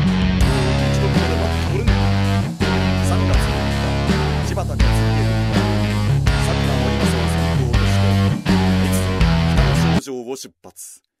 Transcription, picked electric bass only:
0.05 0.39 F#1 medium
0.41 1.10 C#1 medium
1.15 1.66 E1 medium
1.69 1.86 C#1 medium
1.87 2.39 G1 loud
2.42 muted picked electric bass stroke soft
2.60 3.30 F#1 loud
3.34 4.03 C#1 medium
4.06 4.41 D1 medium
4.42 4.77 C#1 medium
4.80 5.50 A1 loud
5.51 6.04 G#1 loud
6.07 6.25 C#1 medium
6.27 6.96 C#1 loud
7.01 7.52 E1 loud
7.56 7.73 C#1 medium
7.75 8.25 G1 loud
8.31 muted picked electric bass stroke soft
8.48 9.17 F#1 loud
9.21 9.55 E1 medium
9.58 9.75 C#1 medium
9.76 9.99 E1 loud

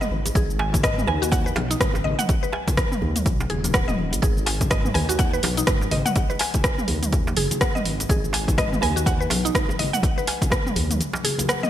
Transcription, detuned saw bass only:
0.11 0.30 G#1 medium
0.35 1.04 G#1 loud
1.08 1.52 D#2 medium
1.56 1.76 B1 medium
1.80 2.00 G#1 loud
2.05 2.16 G#1 medium
3.02 3.25 D#2 medium
3.26 3.45 B1 medium
3.50 4.14 D#1 medium
4.13 4.20 G#1 loud
4.23 4.91 G#1 loud
4.95 5.39 D#2 medium
5.43 5.63 B1 medium
5.67 5.87 G#1 loud
5.91 6.02 G#1 medium
6.89 7.33 D#2 medium
7.37 7.48 F#1 loud
7.85 8.05 G#1 medium
8.09 8.78 G#1 loud
8.82 9.27 D#2 medium
9.31 9.50 B1 medium
9.55 9.74 G#1 loud
9.79 9.90 G#1 medium
10.76 11.00 D#2 medium

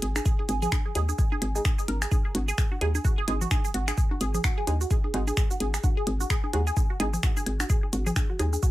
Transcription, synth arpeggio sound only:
0.02 0.08 G#4 medium
0.16 0.20 G#4 medium
0.25 0.31 G#4 loud
0.39 0.43 G#4 medium
0.49 0.54 G#4 medium
0.62 0.66 G#4 loud
0.72 0.78 G#4 medium
0.86 0.90 G#4 medium
0.95 1.01 G#4 loud
1.09 1.13 G#4 medium
1.18 1.24 G#4 medium
1.32 1.36 G#4 loud
1.42 1.46 G#4 medium
1.65 1.69 G#4 medium
1.79 1.81 G#4 medium
1.88 1.94 A#4 medium
2.02 2.06 G#4 medium
2.11 2.17 G#4 loud
2.25 2.29 G#4 medium
2.35 2.39 F#4 medium
2.48 2.52 G#4 loud
2.58 2.64 G#4 medium
2.72 2.74 F#4 medium
2.81 2.87 G#4 loud
2.95 2.99 G#4 medium
3.04 3.08 F#4 medium
3.18 3.22 G#4 loud
3.28 3.34 G#4 medium
3.41 3.44 F#4 medium
3.51 3.57 G#4 loud
3.65 3.69 G#4 medium
3.74 3.78 F#4 medium
3.88 3.92 G#4 loud
3.98 4.03 G#4 medium
4.11 4.14 F#4 medium
4.21 4.27 G#4 loud
4.34 4.38 G#4 medium
4.44 4.48 F#4 medium
4.58 4.62 G#4 loud
4.67 4.73 G#4 medium
4.81 4.84 F#4 medium
4.91 4.96 G#4 loud
5.04 5.08 G#4 medium
5.14 5.18 F#4 medium
5.27 5.32 G#4 loud
5.37 5.43 G#4 medium
5.51 5.53 F#4 medium
5.60 5.66 G#4 loud
5.74 5.78 G#4 medium
5.84 5.87 F#4 medium
5.97 6.01 G#4 loud
6.07 6.13 G#4 medium
6.20 6.23 F#4 medium
6.30 6.36 G#4 loud
6.44 6.48 G#4 medium
6.53 6.57 F#4 medium
6.67 6.71 G#4 loud
6.77 6.82 G#4 medium
6.90 6.93 F#4 medium
7.00 7.06 G#4 loud
7.13 7.18 G#4 medium
7.23 7.27 F#4 medium
7.37 7.41 G#4 loud
7.46 7.52 G#4 medium
7.60 7.63 F#4 medium
7.70 7.75 G#4 loud
7.83 7.87 G#4 medium
7.93 7.97 F#4 medium
8.06 8.11 G#4 loud
8.16 8.22 G#4 medium
8.30 8.32 F#4 medium
8.39 8.45 G#4 loud
8.53 8.57 G#4 medium
8.63 8.66 F#4 medium

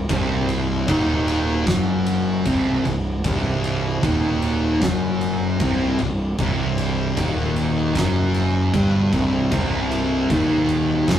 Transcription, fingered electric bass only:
0.09 0.84 C1 loud
0.88 1.63 D#1 medium
1.67 2.42 F#1 medium
2.45 2.82 C1 medium
2.85 3.21 C1 medium
3.25 3.99 C1 medium
4.03 4.77 D#1 medium
4.82 5.56 F#1 loud
5.60 5.97 C1 medium
5.99 6.36 C1 medium
6.39 7.13 C1 medium
7.17 7.91 D#1 medium
7.96 8.70 F#1 loud
8.74 9.10 G1 medium
9.13 9.49 C1 medium
9.52 10.26 C1 medium
10.30 11.04 D#1 medium
11.08 11.19 F#1 medium

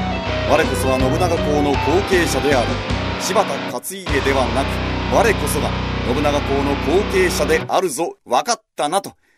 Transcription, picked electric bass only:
0.00 0.17 B0 loud
0.27 0.52 B0 medium
0.63 0.89 B0 medium
1.00 1.26 B1 medium
1.37 1.63 B0 medium
1.74 2.01 B0 medium
2.13 2.40 C1 medium
2.51 2.79 G1 medium
2.90 3.12 B0 medium
4.09 7.53 B0 loud

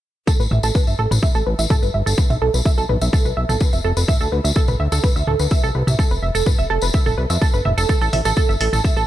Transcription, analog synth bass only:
0.40 0.47 A1 medium
0.51 0.59 A1 medium
0.64 0.71 A1 medium
0.87 0.95 G1 medium
0.99 1.07 A1 medium
1.11 1.19 A1 medium
1.35 1.43 A1 medium
1.47 1.55 A1 medium
1.59 1.66 A1 medium
1.83 1.90 G1 medium
1.94 2.02 G1 medium
2.07 2.14 G1 medium
2.30 2.38 B1 medium
2.42 2.50 B1 medium
2.54 2.62 B1 medium
2.78 2.85 B1 medium
2.89 2.97 B1 medium
3.02 3.09 B1 medium
3.25 3.33 B1 medium
3.37 3.45 B1 medium
3.49 3.57 B1 medium
3.73 3.81 F1 medium
3.85 3.93 F1 loud
3.97 4.04 F1 medium
4.21 4.28 D2 medium
4.32 4.40 D2 medium
4.44 4.52 D2 medium
4.68 4.76 C2 medium
4.80 4.88 D2 medium
4.92 5.00 D2 medium
5.16 5.24 D2 medium
5.27 5.36 D2 medium
5.40 5.47 D2 medium
5.64 5.71 C2 medium
5.75 5.83 C2 loud
5.87 5.95 C2 medium
6.11 6.19 F1 medium
6.23 6.31 F1 medium
6.35 6.43 F1 medium
6.59 6.66 F1 medium
6.70 6.78 F1 loud
6.83 6.90 F1 medium
7.06 7.14 F1 medium
7.18 7.26 C2 medium
7.30 7.38 F2 medium
7.54 7.61 G1 medium
7.65 7.74 F1 medium
7.78 7.85 F1 medium
8.02 8.09 A1 medium
8.13 8.21 A1 medium
8.25 8.33 A1 medium
8.49 8.57 G1 medium
8.61 8.69 A1 loud
8.73 8.81 A1 medium
8.97 9.04 A1 medium

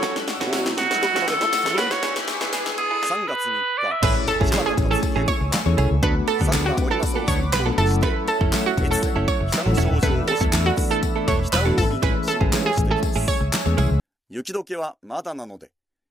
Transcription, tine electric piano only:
0.00 0.28 F#3 medium
0.00 0.28 C#4 medium
0.00 0.28 E4 medium
0.00 0.28 A4 medium
0.41 1.04 F#3 medium
0.41 1.04 C#4 medium
0.41 1.04 E4 medium
0.41 1.04 F#4 loud
1.28 1.55 F#3 medium
1.28 1.55 C#4 medium
1.28 1.55 E4 medium
1.28 1.55 A4 medium
1.66 1.93 F#3 medium
1.66 1.93 C#4 medium
1.66 1.93 E4 medium
1.66 1.93 G#4 medium
2.02 2.30 G#3 medium
2.02 2.30 D4 medium
2.02 2.30 E4 medium
2.02 2.30 B4 medium
2.41 3.03 G#3 medium
2.41 3.03 D4 medium
2.41 3.03 E4 medium
2.41 3.03 B4 loud
4.02 4.30 A3 medium
4.02 4.30 C#4 medium
4.02 4.30 E4 medium
4.02 4.30 G#4 medium
4.02 4.30 C#5 medium
4.41 4.68 A3 medium
4.41 4.68 C#4 medium
4.41 4.68 E4 medium
4.41 4.68 G#4 medium
4.41 4.68 C#5 medium
4.77 5.42 A3 medium
4.77 5.42 C#4 medium
4.77 5.42 E4 medium
4.77 5.42 G#4 medium
4.77 5.42 C#5 medium
5.66 5.93 A3 medium
5.66 5.93 C#4 medium
5.66 5.93 E4 medium
5.66 5.93 G#4 medium
5.66 5.93 C#5 medium
6.03 6.30 A3 medium
6.03 6.30 B3 medium
6.03 6.30 D4 medium
6.03 6.30 F#4 medium
6.03 6.30 B4 medium
6.41 6.68 A3 medium
6.41 6.68 B3 medium
6.41 6.68 D4 medium
6.41 6.68 F#4 medium
6.41 6.68 G#4 medium
6.78 7.42 A3 medium
6.78 7.42 B3 medium
6.78 7.42 D4 medium
6.78 7.42 F#4 medium
6.78 7.42 B4 medium
7.66 7.76 A3 medium
7.66 7.78 B3 medium
7.66 7.78 D4 medium
7.66 7.78 F#4 medium
7.66 7.77 A4 medium
7.78 8.28 F#3 medium
7.78 8.28 A3 medium
7.78 8.28 C#4 medium
7.78 8.28 E4 medium
7.78 8.28 A4 medium
8.41 8.68 F#3 medium
8.41 8.68 A3 medium
8.41 8.68 C#4 medium
8.41 8.68 E4 medium
8.41 8.68 A4 medium
8.78 9.42 F#3 medium
8.78 9.42 A3 medium
8.78 9.42 C#4 medium
8.78 9.42 E4 medium
8.78 9.42 A4 medium
9.66 9.93 F#3 medium
9.66 9.93 A3 medium
9.66 9.93 C#4 medium
9.66 9.93 E4 medium
9.66 9.93 A4 medium
10.03 10.30 E3 medium
10.03 10.30 A3 medium
10.03 10.30 B3 medium
10.03 10.30 D4 medium
10.03 10.30 A4 medium
10.41 10.68 E3 medium
10.41 10.68 A3 medium
10.41 10.68 B3 medium
10.41 10.68 D4 medium
10.41 10.68 A4 medium
10.77 11.42 E3 medium
10.77 11.42 A3 medium
10.77 11.42 B3 medium
10.77 11.42 D4 medium
10.77 11.42 A4 medium
11.66 11.93 E3 medium
11.66 11.93 A3 medium
11.66 11.93 B3 medium
11.66 11.93 D4 medium
11.66 11.93 A4 medium
12.03 12.30 E3 medium
12.03 12.30 G#3 medium
12.03 12.30 A3 medium
12.03 12.30 C#4 medium
12.03 12.30 G#4 medium
12.41 12.68 E3 medium
12.41 12.68 G#3 medium
12.41 12.68 A3 medium
12.41 12.68 C#4 medium
12.41 12.68 B4 medium
12.77 13.42 E3 medium
12.77 13.42 G#3 medium
12.77 13.42 A3 medium
12.77 13.42 C#4 medium
12.77 13.42 G#4 medium
13.66 13.93 E3 medium
13.66 13.93 G#3 medium
13.66 13.93 A3 medium
13.66 13.93 C#4 medium
13.66 13.93 G#4 medium

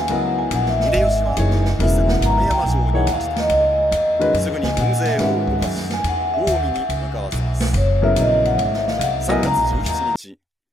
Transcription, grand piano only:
0.10 0.75 F#3 medium
0.10 0.75 B3 medium
0.10 0.75 E4 medium
0.10 0.75 A#4 medium
0.10 0.76 D#5 medium
1.37 1.63 E3 medium
1.37 1.63 A#3 medium
1.37 1.63 D#4 medium
1.37 1.64 G#4 medium
1.37 1.64 C#5 medium
1.79 2.45 C#3 medium
1.79 2.45 F#3 medium
1.79 2.45 B3 medium
1.79 2.46 E4 medium
1.79 2.45 A#4 medium
2.93 3.05 E3 medium
2.93 3.06 A#3 medium
2.93 3.06 D#4 medium
2.93 3.06 G#4 medium
2.93 3.06 C#5 medium
4.19 4.32 D#3 medium
4.19 4.33 G#3 medium
4.19 4.33 C#4 medium
4.19 4.33 F#4 medium
4.19 4.33 B4 medium
5.18 5.84 D#3 medium
5.18 5.84 G#3 medium
5.18 5.84 C#4 medium
5.18 5.85 F#4 medium
5.18 5.85 B4 medium
8.02 8.55 C#3 medium
8.02 8.56 F#3 medium
8.02 8.56 B3 medium
8.02 8.56 E4 medium
8.02 8.56 A#4 medium
9.29 9.42 F#3 medium
9.29 9.41 B3 medium
9.29 9.42 E4 medium
9.29 9.42 A#4 medium
9.29 9.42 D#5 loud

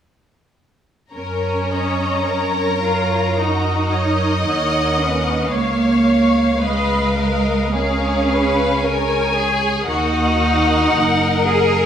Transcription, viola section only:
1.13 1.66 A#4 soft
1.13 2.23 C#5 soft
1.69 2.26 D#5 soft
2.25 4.41 A#4 soft
2.25 2.80 C#5 soft
2.81 3.36 C#5 soft
3.37 3.92 D#5 soft
3.92 4.43 C#5 soft
4.44 5.50 A#4 soft
4.44 4.97 C#5 soft
4.98 5.52 B4 soft
5.51 6.03 C#5 soft
6.04 6.58 C#5 soft
6.59 7.74 B4 soft
6.59 7.15 D#5 medium
7.16 7.73 D#5 soft
7.73 8.29 A#4 soft
7.73 8.81 C#5 soft
8.29 8.81 G#4 soft
8.82 9.86 G#4 soft
8.82 9.85 C#5 soft
9.87 11.86 A#4 soft
9.87 11.86 D#5 soft

